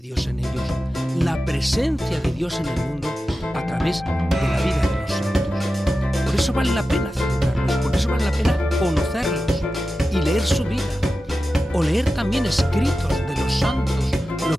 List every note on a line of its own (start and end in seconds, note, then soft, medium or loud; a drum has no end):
0.16 0.52 C2 medium
0.16 kick medium
0.16 closed hi-hat soft
0.43 0.51 E4 medium
0.43 0.52 G4 medium
0.43 0.52 C5 medium
0.43 closed hi-hat medium
0.55 0.91 C2 medium
0.55 0.65 E4 medium
0.55 0.65 G4 medium
0.55 0.65 C5 medium
0.55 cross-stick medium
0.55 closed hi-hat soft
0.69 0.85 E4 medium
0.69 0.85 G4 medium
0.69 0.86 C5 medium
0.69 kick medium
0.69 closed hi-hat medium
0.94 1.31 C3 medium
0.94 1.18 E4 medium
0.94 1.18 G4 medium
0.94 1.19 C5 medium
0.94 cross-stick medium
0.94 closed hi-hat medium
1.09 closed hi-hat medium
1.21 kick medium
1.21 closed hi-hat soft
1.34 1.95 C2 medium
1.34 1.42 E4 medium
1.34 1.42 G4 medium
1.34 1.42 D5 medium
1.47 1.63 E4 medium
1.47 1.63 G4 medium
1.47 1.63 C5 medium
1.47 closed hi-hat medium
1.60 closed hi-hat medium
1.72 1.89 E4 medium
1.72 1.89 G4 medium
1.72 1.89 C5 medium
1.72 kick medium
1.72 closed hi-hat medium
1.98 2.22 B1 medium
1.98 2.25 E4 medium
1.98 2.26 G4 medium
1.98 2.26 A4 medium
1.98 closed hi-hat medium
2.11 cross-stick medium
2.11 closed hi-hat medium
2.24 2.60 A1 medium
2.24 kick medium
2.24 closed hi-hat soft
2.50 2.59 E4 medium
2.50 2.59 A4 medium
2.50 2.60 C5 medium
2.50 closed hi-hat medium
2.64 2.99 A1 medium
2.64 2.72 E4 medium
2.64 2.73 A4 medium
2.64 2.73 C5 medium
2.64 cross-stick medium
2.64 closed hi-hat medium
2.76 2.93 E4 medium
2.76 2.93 A4 medium
2.76 2.94 C5 medium
2.76 kick medium
2.76 closed hi-hat medium
3.02 3.38 A2 medium
3.02 3.27 E4 medium
3.02 3.27 A4 medium
3.02 3.27 C5 medium
3.02 cross-stick medium
3.02 closed hi-hat medium
3.16 closed hi-hat medium
3.28 kick medium
3.28 snare soft
3.41 4.02 A1 medium
3.41 3.49 E4 medium
3.41 3.50 A4 medium
3.41 3.50 C5 medium
3.54 3.70 E4 medium
3.54 3.70 A4 medium
3.54 3.62 B4 medium
3.54 3.71 C5 medium
3.54 3.61 G5 medium
3.54 high tom medium
3.62 3.69 G5 medium
3.68 3.76 G5 medium
3.68 high tom soft
3.78 3.96 E4 medium
3.78 3.96 A4 medium
3.78 3.97 C5 medium
3.78 3.85 G5 medium
3.78 kick medium
3.78 mid tom medium
3.86 3.92 G5 medium
3.93 3.99 G5 medium
4.00 4.05 G5 medium
4.06 4.30 E2 medium
4.06 4.32 E4 medium
4.06 4.33 A4 soft
4.06 4.33 C5 medium
4.06 4.13 G5 medium
4.06 floor tom medium
4.15 4.23 G5 medium
4.19 floor tom medium
4.31 4.67 C2 loud
4.31 4.40 G4 medium
4.31 4.39 E5 medium
4.31 kick loud
4.31 crash loud
4.31 cowbell medium
4.40 4.46 E5 medium
4.46 4.54 E4 medium
4.46 4.54 G4 medium
4.46 4.54 C5 medium
4.46 4.55 E5 medium
4.56 4.74 E4 medium
4.56 4.74 G4 medium
4.56 4.74 A4 medium
4.56 4.63 E5 medium
4.56 cross-stick medium
4.56 closed hi-hat medium
4.64 4.69 E5 medium
4.70 4.94 C2 medium
4.70 4.76 E5 medium
4.70 closed hi-hat medium
4.78 4.83 E5 medium
4.83 5.00 E4 medium
4.83 5.00 G4 medium
4.83 5.00 C5 medium
4.83 4.91 E5 medium
4.83 kick medium
4.83 closed hi-hat medium
4.83 cowbell medium
4.92 5.00 E5 medium
5.08 5.44 G2 medium
5.08 5.33 E4 medium
5.08 5.17 F4 medium
5.08 5.34 G4 medium
5.08 5.34 C5 medium
5.08 5.16 D5 medium
5.08 closed hi-hat medium
5.17 5.24 D5 medium
5.22 5.29 D5 medium
5.22 closed hi-hat medium
5.31 5.37 D5 medium
5.35 5.44 D5 medium
5.35 kick loud
5.35 closed hi-hat medium
5.35 cowbell medium
5.45 5.83 G2 medium
5.45 5.53 D5 medium
5.51 5.57 E4 medium
5.51 5.58 G4 medium
5.51 5.58 C5 medium
5.51 5.59 D5 medium
5.60 5.85 E4 medium
5.60 5.86 G4 medium
5.60 5.86 C5 medium
5.60 5.67 D5 medium
5.60 cross-stick medium
5.60 closed hi-hat medium
5.68 5.77 D5 medium
5.74 5.83 D5 medium
5.74 closed hi-hat medium
5.84 6.34 C2 medium
5.84 5.92 D5 medium
5.84 kick medium
5.84 closed hi-hat medium
5.84 cowbell medium
5.93 5.99 D5 medium
6.00 6.09 E4 medium
6.00 6.09 G4 medium
6.00 6.09 C5 medium
6.00 6.08 D5 medium
6.13 6.37 E4 medium
6.13 7.65 F4 medium
6.13 6.38 G4 medium
6.13 7.73 C5 medium
6.13 6.38 C5 medium
6.13 closed hi-hat medium
6.26 cross-stick medium
6.26 closed hi-hat medium
6.38 6.74 C2 loud
6.38 kick loud
6.38 closed hi-hat medium
6.38 cowbell medium
6.53 6.60 F4 medium
6.53 6.61 A4 medium
6.53 6.61 C5 medium
6.64 6.81 F4 medium
6.64 6.82 A4 medium
6.64 6.82 C5 medium
6.64 cross-stick medium
6.64 closed hi-hat medium
6.77 7.01 C2 medium
6.77 closed hi-hat medium
6.90 7.07 F4 medium
6.90 7.07 A4 medium
6.90 7.07 C5 medium
6.90 kick medium
6.90 closed hi-hat medium
6.90 cowbell medium
7.15 7.51 C2 medium
7.15 cross-stick medium
7.15 closed hi-hat medium
7.19 7.41 F4 loud
7.19 7.41 A4 medium
7.19 7.41 C5 loud
7.30 closed hi-hat medium
7.42 kick medium
7.42 closed hi-hat medium
7.42 cowbell medium
7.55 7.90 C2 loud
7.55 7.63 F4 medium
7.55 7.64 A4 medium
7.55 7.64 C5 medium
7.67 7.91 F4 medium
7.67 7.91 A4 medium
7.67 8.42 A4 medium
7.67 7.92 D5 medium
7.67 8.48 F5 medium
7.67 cross-stick medium
7.67 closed hi-hat medium
7.81 closed hi-hat medium
7.93 8.41 C#2 medium
7.93 kick medium
7.93 closed hi-hat medium
7.93 cowbell medium
8.07 8.15 F4 medium
8.07 8.15 A4 medium
8.07 8.15 C5 medium
8.19 8.43 F4 medium
8.19 8.43 A4 medium
8.19 8.43 B4 medium
8.19 closed hi-hat medium
8.33 cross-stick medium
8.33 closed hi-hat medium
8.44 8.80 D2 loud
8.44 8.53 F4 medium
8.44 8.54 D5 medium
8.44 kick loud
8.44 closed hi-hat medium
8.44 cowbell medium
8.55 8.66 F4 medium
8.55 8.62 D5 medium
8.59 8.66 A4 medium
8.59 8.67 D5 medium
8.64 8.68 D5 medium
8.69 8.87 F4 medium
8.69 8.87 A4 medium
8.69 8.75 D5 medium
8.69 8.87 D5 medium
8.69 cross-stick medium
8.69 closed hi-hat medium
8.76 8.84 D5 medium
8.83 9.07 D2 medium
8.83 8.91 D5 medium
8.83 closed hi-hat medium
8.92 8.98 D5 medium
8.97 9.13 F4 medium
8.97 9.13 A4 medium
8.97 9.05 D5 medium
8.97 9.14 D5 medium
8.97 kick medium
8.97 closed hi-hat medium
8.97 cowbell medium
9.07 9.14 D5 medium
9.22 9.57 A1 medium
9.22 10.23 E4 medium
9.22 9.47 F4 medium
9.22 9.47 A4 medium
9.22 10.30 C5 medium
9.22 9.47 D5 medium
9.22 closed hi-hat medium
9.36 closed hi-hat medium
9.48 kick loud
9.48 closed hi-hat medium
9.48 cowbell medium
9.61 9.96 A1 medium
9.61 9.70 F4 medium
9.61 9.70 A4 medium
9.61 9.70 D5 medium
9.74 9.98 F4 medium
9.74 9.98 A4 medium
9.74 9.98 D5 medium
9.74 cross-stick medium
9.74 closed hi-hat medium
9.87 closed hi-hat medium
9.99 10.47 D2 medium
9.99 kick medium
9.99 closed hi-hat medium
9.99 cowbell medium
10.14 10.21 F4 medium
10.14 10.21 A4 medium
10.14 10.22 D5 medium
10.25 10.34 D4 medium
10.25 10.49 F4 medium
10.25 10.49 A4 medium
10.25 10.34 B4 medium
10.25 10.49 D5 medium
10.25 closed hi-hat medium
10.35 10.41 B4 medium
10.35 cross-stick medium
10.35 closed hi-hat medium
10.43 10.49 B4 medium
10.50 10.86 G1 loud
10.50 10.56 B4 soft
10.50 kick loud
10.50 closed hi-hat medium
10.50 cowbell medium
10.58 10.64 B4 soft
10.64 10.72 D4 medium
10.64 10.73 G4 medium
10.64 10.70 B4 medium
10.64 10.73 B4 medium
10.71 10.78 B4 medium
10.77 10.93 D4 medium
10.77 10.94 G4 medium
10.77 10.94 B4 medium
10.77 10.87 B4 soft
10.77 cross-stick medium
10.77 closed hi-hat medium
10.88 11.14 G1 medium
10.88 10.94 B4 soft
10.88 closed hi-hat medium
10.96 11.02 B4 soft
11.03 11.19 D4 medium
11.03 11.20 G4 medium
11.03 11.09 B4 medium
11.03 11.20 B4 medium
11.03 kick medium
11.03 closed hi-hat medium
11.03 cowbell medium
11.10 11.16 B4 soft
11.17 11.23 B4 soft
11.25 11.64 D2 medium
11.25 11.31 B4 soft
11.29 11.53 D4 medium
11.29 11.53 G4 medium
11.29 11.53 B4 medium
11.29 11.39 B4 soft
11.29 cross-stick medium
11.29 closed hi-hat medium
11.41 11.46 B4 soft
11.41 closed hi-hat medium
11.47 11.52 B4 medium
11.54 11.60 B4 medium
11.54 kick loud
11.54 closed hi-hat medium
11.54 cowbell medium
11.61 11.68 B4 medium
11.68 12.02 D2 medium
11.68 11.76 D4 medium
11.68 11.77 G4 medium
11.68 11.77 B4 medium
11.81 12.05 D4 medium
11.81 12.05 G4 medium
11.81 12.05 B4 medium
11.81 cross-stick medium
11.81 closed hi-hat medium
11.94 closed hi-hat medium
12.06 12.54 G1 medium
12.06 kick loud
12.06 closed hi-hat medium
12.06 cowbell medium
12.21 12.28 D4 medium
12.21 12.28 G4 medium
12.21 12.29 B4 medium
12.32 12.56 D4 medium
12.32 12.57 F4 medium
12.32 12.56 G4 medium
12.32 12.57 B4 medium
12.32 12.58 D5 medium
12.32 closed hi-hat medium
12.46 cross-stick medium
12.46 closed hi-hat medium
12.58 12.93 F1 loud
12.58 12.66 A4 medium
12.58 12.66 F5 medium
12.58 kick loud
12.58 closed hi-hat medium
12.58 cowbell medium
12.70 12.79 C4 medium
12.70 12.79 F4 medium
12.70 12.79 A4 medium
12.70 12.81 F5 medium
12.82 13.00 C4 medium
12.82 12.88 F5 medium
12.82 cross-stick medium
12.82 closed hi-hat medium
12.86 13.01 F4 medium
12.86 13.01 A4 medium
12.86 12.96 F5 medium
12.97 13.20 F1 medium
12.97 13.04 F5 medium
12.97 closed hi-hat medium
13.09 13.26 C4 medium
13.09 13.26 F4 medium
13.09 13.26 A4 medium
13.09 13.18 C5 medium
13.09 13.19 A5 medium
13.09 kick medium
13.09 closed hi-hat medium
13.09 cowbell medium
13.20 13.27 A5 medium
13.28 13.34 A5 medium
13.36 13.71 C2 medium
13.36 13.59 C4 medium
13.36 13.60 F4 medium
13.36 13.60 A4 medium
13.36 13.41 A5 medium
13.36 closed hi-hat medium
13.42 13.49 A5 medium
13.49 13.57 A5 medium
13.49 closed hi-hat medium
13.61 14.36 F5 medium
13.61 14.41 C6 loud
13.61 kick loud
13.61 closed hi-hat medium
13.61 cowbell medium
13.74 14.09 C2 medium
13.74 13.82 C4 medium
13.74 13.83 F4 medium
13.74 13.83 A4 medium
13.86 14.11 C4 medium
13.86 14.11 F4 medium
13.86 14.11 A4 medium
13.86 cross-stick medium
13.86 closed hi-hat medium
14.00 closed hi-hat medium
14.12 14.56 A1 medium
14.12 kick loud
14.12 closed hi-hat medium
14.12 cowbell medium
14.28 14.35 C4 medium
14.28 14.35 F4 medium
14.28 14.36 C5 medium
14.38 14.56 C4 medium
14.38 14.56 F4 medium
14.38 14.56 E5 medium
14.38 14.56 C6 loud
14.38 closed hi-hat loud
14.43 14.56 C5 medium
14.52 cross-stick medium
14.52 closed hi-hat medium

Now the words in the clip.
Dios en ellos, la presencia de Dios en el mundo a través de la vida de los santos. Por eso vale la pena celebrarlos, por eso vale la pena conocerlos y leer su vida o leer también escritos de los santos, lo